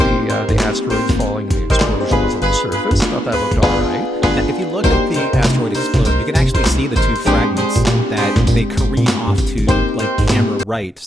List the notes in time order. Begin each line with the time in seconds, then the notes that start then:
0.00 G#1 A#3 C4 D#4 G4 A#4 C5
0.29 G#2 G4 A#4 C5, closed hi-hat
0.49 G#2, kick, closed hi-hat
0.59 snare, clap, closed hi-hat
0.90 G#1 G4 A#4 C5, open hi-hat
1.09 G#1, kick, snare, closed hi-hat
1.20 closed hi-hat
1.51 G#1, kick, closed hi-hat
1.70 G#1 G4 A#4 C5 D#5, kick, closed hi-hat
1.80 G#1 G#4 D5, snare, clap, closed hi-hat
2.00 G4 C5
2.10 G1 B3 D4 F4 G#4 B4, kick, closed hi-hat
2.31 closed hi-hat
2.41 G1 F4 G#4 B4, closed hi-hat
2.72 G2 F4 G#4 B4, closed hi-hat
2.91 G2, kick, closed hi-hat
3.01 snare, clap, closed hi-hat
3.32 D2 F4 G#4 B4, open hi-hat
3.52 D2, kick, closed hi-hat
3.62 G1 B3 D4 F4 G#4 B4, kick, snare, crash
4.22 G1 B3 D4 F4 G#4 B4, kick, snare, crash
4.83 C2 A#3 D4 D#4 F#4 A#4 C5, kick, closed hi-hat, tambourine
4.92 G4
5.14 C3 D#4 A#4 C5, closed hi-hat
5.33 C3, kick, closed hi-hat
5.44 C3, snare, clap, closed hi-hat, tambourine
5.74 C3 D#4 A#4 C5, open hi-hat, tambourine
5.94 C3, kick, snare, closed hi-hat
6.05 C2 D#4 A#4 C5, closed hi-hat, tambourine
6.35 C3, kick, closed hi-hat, tambourine
6.54 D#4 A#4 C5, kick, closed hi-hat
6.65 C2, snare, clap, closed hi-hat, tambourine
6.96 G#1 D#4 A#4 C5, kick, closed hi-hat, tambourine
7.16 closed hi-hat
7.25 A#1 G#3 C4 D4 G4 G#4 C5, closed hi-hat, tambourine
7.57 A#2 D4 G4 G#4 C5, closed hi-hat
7.76 A#2, kick, closed hi-hat
7.86 A#2, snare, clap, closed hi-hat, tambourine
8.17 A#2 D4 G4 G#4 C5, open hi-hat, tambourine
8.36 A#2, kick, snare, closed hi-hat
8.47 A#2, kick, closed hi-hat, tambourine
8.77 A#2, kick, closed hi-hat, tambourine
8.97 A#2, closed hi-hat
9.07 G2, snare, clap, closed hi-hat, tambourine
9.27 G2
9.38 kick, closed hi-hat, tambourine
9.58 G1, closed hi-hat
9.67 G#1 A#3 C4 D#4 G4 A#4 C5, kick, closed hi-hat, tambourine
9.99 G#2 G4 A#4 C5, closed hi-hat
10.18 G#2, kick, closed hi-hat
10.29 G#2, snare, clap, closed hi-hat, tambourine
10.59 G#2 G4 A#4 C5, open hi-hat, tambourine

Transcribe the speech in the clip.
the uh, the asteroids falling and the explosions on the surface. Thought that looked all right. Now, if you look at the yeah. asteroid explode, you can actually mm-hmm. see the two fragments that they careen off to like camera right.